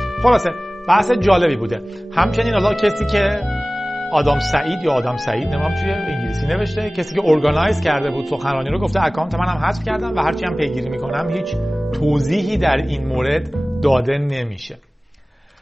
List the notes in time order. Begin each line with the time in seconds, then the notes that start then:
Already playing: G3 F#4 A4 B4 D5
0.17 A1
0.95 G3 F#4 A4 D5
0.99 muted fretless electric bass stroke
1.21 G1
2.16 C#3 A3 B3 G#4 B4 E5
2.20 A1 C#5
2.83 muted fretless electric bass stroke
3.01 C#2
3.41 B1 F#5
4.22 A1 F#5
4.86 E5
5.04 G#5
5.41 F1 F3 A3 G4 E5
5.45 A4 G5
6.08 muted fretless electric bass stroke
6.26 A1
6.67 G1
7.27 C4 F4
7.47 F1 E4 A4
7.68 F2 E4 A4
7.86 D4 G4
8.08 C4 F4
8.67 G1 F#3 A3 B3
9.31 A1
9.90 B1 F#4
10.11 A4
10.29 F#3 A3 B3 A4
10.51 B4
10.92 B4
11.10 D5
11.32 D5
11.52 A1
11.73 B4
11.91 A#1 D3 A3 C4 A#4
12.13 A4
12.55 C2
13.14 D2
13.53 F1 E3 G3 A3 B4
13.93 C5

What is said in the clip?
خلاصه بحث جالبی بوده. همچنین حالا کسی که آدم سعید یا آدم سعید نمام چیه؟ انگلیسی نوشته. کسی که ارگانایز کرده بود سخنرانی رو گفته اکانت منم حذف کردم و هرچی هم پیگیری می‌کنم هیچ توضیحی در این مورد داده نمیشه.